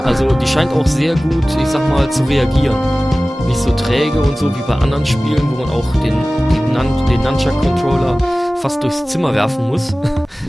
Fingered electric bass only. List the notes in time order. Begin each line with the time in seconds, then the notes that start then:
0.18 C2
0.30 D2
0.74 C3
0.86 D3
1.15 D2
1.31 B1
1.42 C2
1.87 C2
1.99 muted fingered electric bass stroke
2.16 C3
2.27 F1
2.84 G1
3.12 F2
3.39 A#1
3.55 F#1
3.68 G1
4.13 G1
4.25 muted fingered electric bass stroke
4.40 G2
4.69 C2
4.81 D2
5.09 A2
5.38 D3
5.65 D2
5.82 B1
5.94 C2
6.38 C2
6.66 C3
6.78 F1
7.35 G1
7.63 F2
7.92 A#1
8.08 F#1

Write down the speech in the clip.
Also die scheint auch sehr gut, ich sag mal, zu reagieren nicht so träge und so wie bei anderen Spielen, wo man auch den, den, Nun den Nunchuck-Controller fast durchs Zimmer werfen muss.